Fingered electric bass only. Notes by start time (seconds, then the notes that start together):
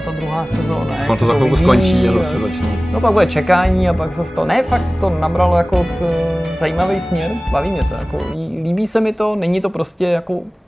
0.50 A1
1.20 A2
1.56 E1
2.60 E1
3.65 E1
4.68 E1
5.37 E2
5.73 D2
6.77 D2
7.82 D2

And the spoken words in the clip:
ta druhá sezóna. jak to za chvilku skončí a zase začnou. No pak bude čekání a pak zase to, ne, fakt to nabralo jako t, zajímavý směr, baví mě to, jako lí, líbí se mi to, není to prostě jako